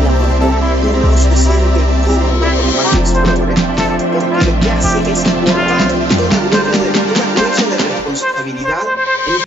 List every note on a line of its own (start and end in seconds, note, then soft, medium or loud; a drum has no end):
0.00 1.02 C2 medium
0.00 2.90 C3 medium
0.00 2.90 G3 medium
0.00 2.90 A#3 medium
0.00 1.72 D4 medium
0.00 0.19 E4 medium
0.00 2.90 E4 medium
0.00 1.16 A#4 medium
0.00 0.30 C5 medium
0.00 0.98 D5 medium
0.00 0.40 E5 medium
0.09 0.17 C4 medium
0.09 0.17 G4 medium
0.09 0.17 D5 medium
0.09 0.17 E5 medium
0.09 0.17 A#5 medium
0.19 0.37 C4 medium
0.19 0.82 E4 medium
0.19 0.37 G4 medium
0.19 0.37 D5 medium
0.19 0.37 E5 medium
0.19 0.37 A5 medium
0.30 0.93 C5 medium
0.40 0.59 C4 medium
0.40 0.59 G4 medium
0.40 0.48 A4 medium
0.40 0.59 D5 medium
0.40 1.03 E5 medium
0.40 0.59 E5 medium
0.40 0.59 A#5 loud
0.52 0.58 A4 medium
0.61 0.91 C4 medium
0.61 0.72 E4 medium
0.61 0.91 G4 medium
0.61 0.91 D5 medium
0.61 0.91 E5 medium
0.61 0.91 C6 loud
0.82 1.45 E4 medium
0.94 1.12 C4 medium
0.94 1.12 G4 medium
0.94 1.57 C5 medium
0.94 1.12 D5 medium
0.94 1.12 E5 medium
0.94 1.12 A#5 loud
1.04 2.71 C2 medium
1.04 1.67 E5 medium
1.15 1.22 C4 medium
1.15 1.22 G4 medium
1.15 1.22 D5 medium
1.15 1.22 E5 medium
1.15 1.22 C6 medium
1.25 1.43 C4 loud
1.25 1.43 G4 medium
1.25 1.43 D5 medium
1.25 1.43 E5 medium
1.25 1.43 A#5 loud
1.46 1.75 C4 medium
1.46 1.56 E4 medium
1.46 2.09 E4 medium
1.46 1.75 G4 medium
1.46 1.75 D5 medium
1.46 1.75 E5 medium
1.46 1.75 A#5 loud
1.57 2.20 C5 medium
1.67 3.39 E5 medium
1.78 1.86 C4 medium
1.78 1.86 G4 medium
1.78 1.86 D5 medium
1.78 1.86 E5 medium
1.78 1.86 A#5 loud
1.88 2.06 C4 medium
1.88 2.06 G4 medium
1.88 2.06 D5 medium
1.88 2.06 E5 medium
1.88 2.06 A5 medium
2.09 2.28 C4 medium
2.09 2.30 E4 medium
2.09 2.28 G4 medium
2.09 2.28 D5 medium
2.09 2.28 E5 medium
2.09 2.28 A#5 loud
2.09 reverse cymbal medium
2.20 2.51 C5 medium
2.30 4.92 E4 loud
2.41 2.49 C4 medium
2.41 2.51 E4 medium
2.41 2.49 G4 medium
2.41 2.49 D5 medium
2.41 2.49 E5 medium
2.41 2.49 A#5 loud
2.51 2.60 C4 medium
2.51 2.60 G4 medium
2.51 2.62 C5 loud
2.51 2.60 D5 medium
2.51 2.60 E5 medium
2.51 2.60 A#5 medium
2.63 2.70 C4 loud
2.63 2.70 G4 medium
2.63 2.72 C5 medium
2.63 2.70 D5 medium
2.63 2.70 E5 medium
2.63 2.70 C6 loud
2.72 2.81 C4 medium
2.72 2.81 G4 medium
2.72 4.71 C5 medium
2.72 2.81 D5 medium
2.72 2.81 E5 medium
2.72 2.81 C6 loud
2.84 2.92 C4 medium
2.84 2.92 G4 medium
2.84 2.94 G4 medium
2.84 2.92 D5 medium
2.84 2.92 E5 medium
2.84 2.92 A#5 loud
2.84 4.24 A#5 loud
2.92 3.98 F1 loud
2.92 3.54 F3 medium
2.92 6.28 F3 medium
2.92 6.28 A3 medium
2.92 3.54 C4 medium
2.92 3.55 D4 medium
2.92 3.55 E4 medium
2.92 3.12 F4 loud
2.92 3.55 G4 medium
2.92 3.56 A4 medium
2.92 3.12 C5 medium
2.92 3.12 D5 medium
2.92 6.28 E5 medium
2.92 3.12 E5 medium
2.92 3.12 G5 medium
2.92 3.12 A5 loud
2.92 snare soft
2.92 closed hi-hat medium
2.92 riser medium
3.15 3.45 F4 medium
3.15 3.44 C5 medium
3.15 3.22 C5 medium
3.15 3.45 D5 medium
3.15 3.45 E5 medium
3.15 3.45 G5 medium
3.15 3.45 A5 loud
3.15 closed hi-hat medium
3.26 3.32 C5 medium
3.26 snare soft
3.36 closed hi-hat medium
3.47 3.55 F4 medium
3.47 3.55 C5 medium
3.47 3.55 D5 medium
3.47 3.55 E5 medium
3.47 3.55 G5 medium
3.47 3.55 A5 medium
3.56 3.65 F3 loud
3.56 3.65 C4 medium
3.56 3.66 D4 medium
3.56 3.66 E4 medium
3.56 3.75 F4 medium
3.56 3.66 G4 loud
3.56 3.66 A4 loud
3.56 3.75 C5 medium
3.56 3.75 D5 medium
3.56 3.75 E5 medium
3.56 3.75 G5 medium
3.56 3.75 A5 medium
3.56 snare medium
3.56 closed hi-hat medium
3.66 4.59 F3 medium
3.66 4.60 C4 medium
3.66 4.60 D4 medium
3.66 4.61 E4 medium
3.66 4.61 G4 medium
3.66 4.61 A4 medium
3.78 3.97 F4 medium
3.78 3.85 A4 medium
3.78 3.97 C5 medium
3.78 3.97 D5 medium
3.78 3.97 E5 medium
3.78 3.97 G5 medium
3.78 3.97 A5 loud
3.78 snare medium
3.78 closed hi-hat medium
3.89 3.96 A4 medium
3.99 4.29 F4 medium
3.99 4.29 C5 medium
3.99 4.29 D5 medium
3.99 4.29 E5 medium
3.99 4.29 G5 medium
3.99 4.29 C6 loud
3.99 closed hi-hat medium
4.20 closed hi-hat medium
4.32 4.50 F4 medium
4.32 4.41 F4 medium
4.32 4.50 C5 medium
4.32 4.50 D5 medium
4.32 4.50 E5 medium
4.32 4.50 G5 medium
4.32 4.50 A5 loud
4.41 4.83 A1 medium
4.41 snare medium
4.41 closed hi-hat medium
4.53 4.60 F4 medium
4.53 4.60 C5 medium
4.53 4.60 D5 medium
4.53 4.60 E5 medium
4.53 4.60 G5 medium
4.53 4.60 C6 medium
4.61 5.23 F3 medium
4.61 5.23 C4 medium
4.61 5.24 D4 medium
4.61 5.24 E4 medium
4.61 4.81 F4 loud
4.61 5.24 G4 medium
4.61 5.25 A4 loud
4.61 4.81 C5 medium
4.61 4.81 D5 medium
4.61 4.81 E5 medium
4.61 4.81 G5 medium
4.61 4.81 A5 loud
4.61 snare medium
4.61 closed hi-hat medium
4.84 5.81 F1 medium
4.84 5.13 F4 medium
4.84 4.95 G4 medium
4.84 5.13 C5 medium
4.84 5.13 D5 medium
4.84 5.13 E5 medium
4.84 5.14 G5 medium
4.84 5.14 A5 loud
4.84 closed hi-hat medium
5.05 closed hi-hat medium
5.16 5.24 F4 medium
5.16 5.24 C5 medium
5.16 5.24 D5 medium
5.16 5.24 E5 medium
5.16 5.24 G5 medium
5.16 5.24 A5 medium
5.25 5.34 F3 medium
5.25 5.34 C4 medium
5.25 5.35 D4 medium
5.25 5.35 E4 medium
5.25 5.44 F4 medium
5.25 5.35 G4 medium
5.25 5.35 A4 medium
5.25 5.44 C5 medium
5.25 5.44 D5 medium
5.25 5.44 E5 medium
5.25 5.44 G5 medium
5.25 5.44 A5 medium
5.25 snare medium
5.25 closed hi-hat medium
5.35 6.28 F3 medium
5.35 6.29 C4 medium
5.35 6.29 D4 medium
5.35 6.30 G4 medium
5.35 6.30 E5 medium
5.39 6.30 A4 medium
5.47 5.66 F4 medium
5.47 5.90 F4 medium
5.47 5.66 C5 medium
5.47 5.66 D5 medium
5.47 5.66 E5 medium
5.47 5.66 G5 medium
5.47 5.66 A5 loud
5.47 snare medium
5.47 closed hi-hat medium
5.68 5.98 F4 loud
5.68 5.98 C5 medium
5.68 5.98 D5 medium
5.68 5.98 E5 medium
5.68 5.98 G5 medium
5.68 5.98 C6 loud
5.68 closed hi-hat medium
5.80 6.09 C2 loud
5.80 snare medium
5.89 closed hi-hat medium
6.00 6.19 F4 medium
6.00 6.19 C5 medium
6.00 6.19 D5 medium
6.00 6.19 E5 medium
6.00 6.19 G5 medium
6.00 6.19 A5 loud
6.11 6.30 F2 medium
6.11 snare medium
6.11 closed hi-hat medium
6.22 6.29 F4 medium
6.22 6.29 C5 medium
6.22 6.29 D5 medium
6.22 6.29 E5 medium
6.22 6.29 G5 medium
6.22 6.29 C6 medium
6.30 7.36 G1 loud
6.30 6.92 G3 medium
6.30 7.99 G3 medium
6.30 7.99 A#3 medium
6.30 6.92 D4 medium
6.30 7.99 D4 medium
6.30 6.93 F4 medium
6.30 7.99 F4 medium
6.30 6.50 G4 medium
6.30 6.93 A4 medium
6.30 6.50 D5 medium
6.30 6.50 F5 medium
6.30 6.50 A5 medium
6.30 6.50 A#5 loud
6.30 snare medium
6.30 closed hi-hat medium
6.34 6.94 A#4 medium
6.53 6.83 G4 medium
6.53 6.60 C5 medium
6.53 6.83 D5 medium
6.53 6.83 F5 medium
6.53 6.83 A5 medium
6.53 6.83 A#5 loud
6.53 snare medium
6.53 closed hi-hat medium
6.64 6.70 C5 medium
6.74 snare medium
6.74 closed hi-hat medium
6.85 6.93 G4 medium
6.85 6.93 D5 medium
6.85 6.93 F5 medium
6.85 6.93 A5 medium
6.85 6.93 A#5 medium
6.94 7.03 G3 medium
6.94 7.03 D4 medium
6.94 7.04 F4 medium
6.94 7.13 G4 medium
6.94 7.04 A4 medium
6.94 7.04 A#4 loud
6.94 7.13 D5 medium
6.94 7.13 F5 medium
6.94 7.13 A5 medium
6.94 7.13 A#5 medium
6.94 snare medium
6.94 closed hi-hat medium
7.05 7.13 G3 medium
7.05 7.14 D4 medium
7.05 7.15 F4 medium
7.05 7.15 A4 medium
7.05 7.16 A#4 medium
7.14 7.76 G3 medium
7.14 7.77 D4 medium
7.14 7.77 F4 medium
7.14 7.35 G4 medium
7.14 7.78 A4 medium
7.14 7.35 D5 medium
7.14 7.35 F5 medium
7.14 7.35 A5 medium
7.14 7.35 A#5 loud
7.14 snare medium
7.14 closed hi-hat medium
7.18 7.78 A#4 medium
7.37 7.67 G4 medium
7.37 7.45 C5 medium
7.37 7.67 D5 medium
7.37 7.67 F5 medium
7.37 7.67 A5 medium
7.37 7.67 A#5 loud
7.37 snare medium
7.37 closed hi-hat medium
7.49 7.55 C5 medium
7.58 snare medium
7.58 closed hi-hat medium
7.70 7.77 G4 medium
7.70 7.77 D5 medium
7.70 7.77 F5 medium
7.70 7.77 A5 medium
7.70 7.77 A#5 medium
7.79 8.01 A#1 medium
7.79 7.88 G3 medium
7.79 7.88 D4 medium
7.79 7.88 F4 medium
7.79 7.98 G4 medium
7.79 7.88 A4 medium
7.79 7.89 A#4 loud
7.79 7.98 D5 medium
7.79 7.98 F5 medium
7.79 7.98 A5 medium
7.79 7.98 A#5 medium
7.79 snare medium
7.79 closed hi-hat medium
7.89 7.98 G3 medium
7.89 7.99 D4 medium
7.89 7.99 F4 medium
7.89 8.00 A4 medium
7.93 8.00 A#4 medium
8.22 8.29 C5 medium
8.34 8.40 C5 medium
8.64 8.71 C5 medium
8.76 8.82 C5 medium
8.85 8.92 C5 medium
8.85 reverse cymbal medium
8.97 9.03 C5 medium
9.06 9.14 C5 medium
9.18 9.24 C5 medium
9.28 9.35 C5 medium
9.39 9.44 C5 medium